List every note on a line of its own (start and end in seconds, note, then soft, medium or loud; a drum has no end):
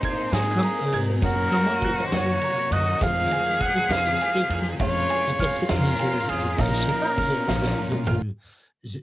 0.00 1.19 G#1 medium
0.00 1.19 G#2 medium
0.00 1.19 A#3 medium
0.00 0.19 C4 soft
0.00 0.18 D#4 soft
0.00 0.90 D#4 medium
0.00 1.20 D#4 medium
0.00 1.20 G#4 medium
0.00 0.17 A#4 soft
0.00 1.20 C5 medium
0.00 0.35 C5 medium
0.00 0.32 G#5 medium
0.00 0.62 A#5 medium
0.00 kick medium
0.00 ride medium
0.05 0.92 G#6 medium
0.18 0.31 C4 soft
0.18 0.31 D#4 soft
0.18 0.33 A#4 soft
0.32 0.56 G#2 medium
0.32 0.60 G#3 medium
0.32 0.62 C4 medium
0.32 0.62 D#4 medium
0.32 1.01 G#4 medium
0.32 0.63 A#4 medium
0.32 1.23 G#5 medium
0.32 snare medium
0.32 ride medium
0.32 shaker loud
0.62 0.77 G#3 medium
0.62 0.78 C4 medium
0.62 0.78 D#4 medium
0.62 0.77 A#4 medium
0.62 1.23 A#5 medium
0.62 ride medium
0.78 1.09 C4 soft
0.78 1.08 D#4 soft
0.78 1.07 A#4 medium
0.92 1.16 G#2 medium
0.92 1.23 G#6 medium
0.92 ride medium
1.08 1.24 C4 soft
1.08 1.24 D#4 soft
1.08 1.23 A#4 medium
1.22 2.98 F#1 medium
1.22 1.46 F#2 loud
1.22 2.97 F#2 medium
1.22 1.53 F#2 medium
1.22 1.53 C#3 medium
1.22 1.52 F#3 medium
1.22 2.98 A#3 medium
1.22 1.52 A#3 medium
1.22 2.98 C#4 medium
1.22 1.53 C#4 medium
1.22 2.68 F#4 loud
1.22 2.98 F#4 medium
1.22 1.54 F#4 medium
1.22 2.02 A#4 loud
1.22 2.98 C#5 medium
1.22 2.12 F#5 medium
1.22 kick loud
1.22 ride medium
1.22 shaker medium
1.52 1.68 F#3 medium
1.52 1.67 A#3 medium
1.52 1.66 F#4 medium
1.52 2.42 A#5 medium
1.52 ride medium
1.67 1.98 F#3 soft
1.67 1.97 A#3 soft
1.67 1.96 C#4 soft
1.67 1.95 F#4 medium
1.82 2.71 F#6 medium
1.82 kick medium
1.82 ride medium
1.97 2.10 F#3 soft
1.97 2.11 A#3 soft
1.97 2.11 C#4 medium
1.97 2.11 F#4 soft
1.97 shaker soft
2.06 2.14 C5 medium
2.11 2.41 F#2 medium
2.11 2.35 F#2 medium
2.11 2.41 C#3 medium
2.11 2.39 F#3 medium
2.11 2.40 A#3 medium
2.11 2.41 C#4 medium
2.11 2.42 F#4 medium
2.11 2.74 C#5 loud
2.11 3.02 F#5 medium
2.11 snare loud
2.11 ride medium
2.11 shaker medium
2.41 2.56 F#3 medium
2.41 2.57 A#3 medium
2.41 2.56 C#4 medium
2.41 2.55 F#4 medium
2.41 3.02 A#5 medium
2.41 ride medium
2.57 2.88 F#3 soft
2.57 2.87 A#3 soft
2.57 2.86 C#4 soft
2.57 2.85 F#4 medium
2.57 shaker soft
2.71 2.95 F#2 medium
2.71 3.03 F#4 loud
2.71 3.02 D#5 medium
2.71 3.02 F#6 medium
2.71 ride medium
2.71 shaker soft
2.86 3.02 F#3 soft
2.86 3.02 A#3 soft
2.86 3.02 C#4 soft
2.86 3.01 F#4 medium
3.01 4.76 F1 medium
3.01 3.25 F2 medium
3.01 3.31 F2 medium
3.01 4.77 F2 medium
3.01 3.32 C3 medium
3.01 3.30 F3 medium
3.01 4.76 G#3 medium
3.01 3.31 G#3 medium
3.01 4.77 C4 medium
3.01 3.32 C4 medium
3.01 4.77 F4 medium
3.01 3.33 F4 medium
3.01 4.78 G#4 loud
3.01 4.77 C5 medium
3.01 3.90 F5 medium
3.01 3.63 F5 loud
3.01 kick loud
3.01 ride medium
3.01 shaker medium
3.31 3.46 F3 medium
3.31 3.47 G#3 medium
3.31 3.46 C4 medium
3.31 3.45 F4 medium
3.31 4.20 G#5 medium
3.31 ride medium
3.46 3.77 F3 soft
3.46 3.77 G#3 soft
3.46 3.76 C4 soft
3.46 3.75 F4 medium
3.61 3.93 F#5 loud
3.61 4.50 F6 medium
3.61 kick medium
3.61 ride medium
3.76 3.90 F3 soft
3.76 3.91 G#3 soft
3.76 3.92 C4 soft
3.76 3.91 F4 medium
3.76 shaker soft
3.89 4.13 F2 medium
3.89 4.21 F2 medium
3.89 4.21 C3 medium
3.89 4.19 F3 medium
3.89 4.20 G#3 medium
3.89 4.21 C4 medium
3.89 4.21 F4 medium
3.89 4.79 F5 medium
3.89 4.58 F5 loud
3.89 snare loud
3.89 ride medium
3.89 shaker loud
4.20 4.35 F3 medium
4.20 4.36 G#3 medium
4.20 4.35 C4 medium
4.20 4.81 G#5 medium
4.20 ride soft
4.35 4.66 F3 soft
4.35 4.65 G#3 soft
4.35 4.65 C4 medium
4.35 4.63 F4 medium
4.35 shaker soft
4.49 4.73 F2 medium
4.49 4.81 F6 medium
4.49 ride medium
4.49 shaker soft
4.64 4.79 F3 soft
4.64 4.80 G#3 soft
4.64 4.80 C4 soft
4.64 4.80 F4 medium
4.79 6.55 F1 medium
4.79 5.03 F2 loud
4.79 6.55 F2 medium
4.79 5.09 F3 medium
4.79 6.55 G#3 medium
4.79 5.10 G#3 medium
4.79 6.56 C#4 medium
4.79 5.10 C#4 medium
4.79 5.35 F4 loud
4.79 6.56 F4 medium
4.79 5.11 F4 medium
4.79 5.66 C#5 loud
4.79 6.56 C#5 medium
4.79 5.68 F5 medium
4.79 kick loud
4.79 ride medium
4.79 shaker medium
5.10 5.25 F3 medium
5.10 5.25 G#3 medium
5.10 5.23 F4 medium
5.10 5.98 G#5 medium
5.10 ride medium
5.24 5.55 G#3 soft
5.24 5.54 C#4 soft
5.24 5.53 F4 medium
5.39 6.60 F4 loud
5.39 6.28 F6 medium
5.39 kick medium
5.39 ride medium
5.54 5.68 G#3 soft
5.54 5.68 C#4 soft
5.54 5.68 F4 medium
5.54 shaker soft
5.68 5.93 F2 medium
5.68 5.96 F3 medium
5.68 5.97 G#3 medium
5.68 5.98 C#4 medium
5.68 5.99 F4 medium
5.68 6.31 A#4 medium
5.68 6.58 F5 medium
5.68 snare loud
5.68 ride medium
5.68 shaker loud
5.98 6.13 F3 medium
5.98 6.13 G#3 medium
5.98 6.12 C#4 medium
5.98 6.11 F4 medium
5.98 6.59 G#5 medium
5.98 ride medium
6.12 6.44 G#3 soft
6.12 6.43 C#4 medium
6.12 6.42 F4 medium
6.12 shaker soft
6.29 6.53 F2 medium
6.29 6.63 G#4 medium
6.29 6.59 F6 medium
6.29 ride medium
6.29 shaker soft
6.43 6.59 G#3 soft
6.43 6.58 C#4 medium
6.43 6.58 F4 medium
6.57 8.22 A#1 medium
6.57 6.82 A#1 medium
6.57 6.88 A#2 medium
6.57 8.22 A#2 medium
6.57 6.86 F3 medium
6.57 8.22 A#3 medium
6.57 6.87 A#3 medium
6.57 8.22 C#4 medium
6.57 6.88 C#4 medium
6.57 7.18 D#4 medium
6.57 8.22 F4 medium
6.57 6.89 F4 medium
6.57 8.22 C#5 medium
6.57 7.47 F5 medium
6.57 kick loud
6.57 ride medium
6.57 shaker medium
6.61 8.09 A#4 medium
6.88 7.03 F3 medium
6.88 7.03 A#3 medium
6.88 7.03 C#4 medium
6.88 7.01 F4 medium
6.88 7.77 A#5 medium
6.88 ride medium
7.02 7.34 A#3 soft
7.02 7.33 C#4 soft
7.02 7.30 F4 soft
7.02 shaker soft
7.17 8.09 C#4 medium
7.17 8.06 F6 medium
7.17 kick medium
7.17 ride medium
7.32 7.47 A#3 soft
7.32 7.48 C#4 medium
7.32 7.47 F4 medium
7.48 7.71 A#1 medium
7.48 7.78 A#2 medium
7.48 7.76 F3 medium
7.48 7.77 A#3 medium
7.48 7.78 C#4 medium
7.48 7.78 F4 medium
7.48 8.22 F5 medium
7.48 snare medium
7.48 shaker medium
7.62 snare medium
7.77 7.92 F3 medium
7.77 7.93 A#3 medium
7.77 7.93 C#4 medium
7.77 7.91 F4 medium
7.77 8.22 A#5 medium
7.77 shaker soft
7.92 8.22 A#3 soft
7.92 8.22 C#4 soft
7.92 8.21 F4 medium
7.92 mid tom medium
7.92 shaker soft
8.07 8.22 A#1 medium
8.07 8.22 F4 medium
8.07 8.22 F6 medium
8.07 mid tom medium
8.07 shaker soft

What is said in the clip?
Comme, euh, Comment t'es passé tout crispé, tout? Et parce que, mais je, je, je trichais pas, je, je, je,